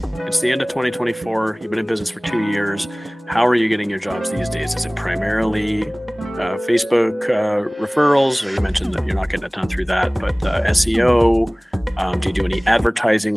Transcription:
0.03 0.15 G1 loud
0.03 shaker medium
0.13 2.21 E3 medium
0.13 2.22 C#4 medium
0.13 0.41 B4 loud
0.13 low conga medium
0.13 shaker medium
0.18 2.24 B4 medium
0.18 2.23 D#5 medium
0.30 high bongo soft
0.42 0.67 C#5 loud
0.42 low bongo soft
0.42 shaker medium
0.55 shaker medium
0.68 1.24 B4 loud
0.68 high bongo medium
0.68 shaker medium
0.81 shaker medium
0.95 low bongo medium
0.95 shaker medium
1.09 shaker soft
1.21 1.62 E4 medium
1.21 low conga medium
1.21 shaker medium
1.35 shaker soft
1.47 shaker medium
1.61 1.98 G#4 medium
1.61 low bongo medium
1.61 shaker soft
1.73 high bongo medium
1.73 shaker medium
1.87 shaker soft
2.00 high bongo medium
2.00 low conga medium
2.00 shaker medium
2.13 shaker medium
2.23 4.05 E3 medium
2.23 4.07 C#4 medium
2.23 low conga medium
2.23 shaker medium
2.28 4.08 D#4 medium
2.28 4.09 B4 medium
2.41 high bongo soft
2.53 low bongo soft
2.53 shaker medium
2.66 shaker medium
2.79 high bongo medium
2.79 shaker medium
2.92 shaker medium
3.05 low bongo medium
3.05 shaker medium
3.19 shaker soft
3.32 low conga medium
3.32 shaker medium
3.45 shaker soft
3.57 shaker medium
3.71 low bongo medium
3.71 shaker soft
3.84 high bongo medium
3.84 shaker medium
3.98 shaker soft
4.08 6.16 A3 medium
4.08 6.17 C4 medium
4.08 high bongo medium
4.08 low conga medium
4.08 shaker medium
4.12 6.18 G4 medium
4.12 4.19 A#4 medium
4.21 6.22 C5 medium
4.21 shaker medium
4.36 6.43 A1 medium
4.36 4.62 E5 loud
4.36 low conga medium
4.36 shaker medium
4.51 high bongo soft
4.63 4.92 F#5 loud
4.63 low bongo soft
4.63 shaker medium
4.76 cross-stick medium
4.76 shaker medium
4.89 5.45 E5 loud
4.89 high bongo medium
4.89 shaker medium
5.03 shaker medium
5.16 low bongo medium
5.16 shaker medium
5.30 shaker soft
5.42 5.85 A4 medium
5.42 low conga medium
5.42 shaker medium
5.55 shaker soft
5.68 shaker medium
5.82 6.22 C5 medium
5.82 cross-stick medium
5.82 low bongo medium
5.82 shaker soft
5.94 high bongo medium
5.94 shaker medium
6.08 cross-stick medium
6.08 shaker soft
6.18 8.26 A3 medium
6.18 8.27 C4 medium
6.18 high bongo medium
6.18 low conga medium
6.18 shaker medium
6.23 8.29 G4 medium
6.23 8.30 A4 medium
6.34 shaker medium
6.48 6.76 B4 loud
6.75 7.00 C#5 loud
7.01 7.50 B4 loud
7.53 8.28 C5 medium
7.53 reverse cymbal medium
8.58 8.95 C#2 loud
8.58 kick loud
8.58 low conga medium
8.58 shaker medium
8.84 mid tom loud
8.84 shaker loud
8.97 9.34 C#2 loud
8.97 cross-stick medium
8.97 shaker medium
9.10 kick loud
9.10 high bongo medium
9.10 shaker medium
9.24 shaker medium
9.37 low bongo medium
9.37 shaker medium
9.51 shaker medium
9.63 10.00 B1 loud
9.63 kick loud
9.63 low conga medium
9.63 shaker medium
9.77 shaker soft
9.89 shaker loud
10.03 10.15 C#2 medium
10.03 cross-stick loud
10.03 low bongo medium
10.03 shaker medium
10.15 10.40 B1 loud
10.15 kick loud
10.15 high bongo medium
10.15 shaker medium
10.29 kick medium
10.29 cross-stick medium
10.29 shaker soft
10.42 10.55 G#1 loud
10.42 open hi-hat medium
10.42 low conga medium
10.42 shaker medium
10.55 10.67 C#2 medium
10.55 shaker medium
10.68 11.05 C#2 loud
10.68 kick loud
10.68 low conga medium
10.68 shaker medium
10.94 mid tom loud
10.94 shaker medium
11.08 11.44 C#2 medium
11.08 shaker medium
11.20 kick loud
11.20 high bongo medium
11.20 shaker medium
11.34 shaker medium
11.47 low bongo medium
11.47 shaker medium
11.61 shaker medium
11.74 12.11 B1 loud
11.74 kick loud
11.74 low conga medium
11.74 shaker medium
11.87 cross-stick loud
11.87 shaker medium
12.00 shaker loud
12.13 12.25 C#2 medium
12.13 cross-stick loud
12.13 low bongo medium
12.13 shaker medium
12.26 12.54 B1 loud
12.26 kick loud
12.26 high bongo medium
12.26 shaker medium
12.40 kick medium
12.40 cross-stick loud
12.40 shaker soft
12.52 12.77 A1 loud
12.52 cross-stick loud
12.52 open hi-hat medium
12.52 low conga medium
12.52 shaker medium
12.66 shaker medium
12.79 12.87 A1 loud
12.79 kick loud
12.79 low conga medium
12.79 shaker medium

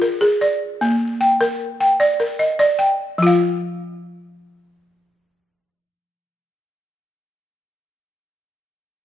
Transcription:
0.00 0.41 F4 medium
0.00 0.61 A#4 medium
0.21 0.61 G#4 medium
0.41 1.01 D5 medium
0.81 1.21 A#3 medium
1.21 1.79 G5 medium
1.41 1.80 A#4 medium
1.80 2.39 G5 medium
2.00 2.39 D5 medium
2.20 2.79 A#4 medium
2.39 2.98 D#5 medium
2.59 2.98 D5 medium
2.79 3.38 G5 medium
3.18 6.62 F3 medium
3.22 6.66 F4 medium
3.26 6.70 F5 medium

